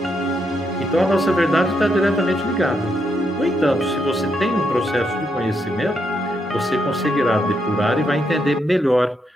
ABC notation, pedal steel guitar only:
X:1
M:4/4
L:1/8
Q:1/4=56
K:F#
V:1 name="Pedal steel guitar"
e2 c d e3 d | c f2 e d c G2 |]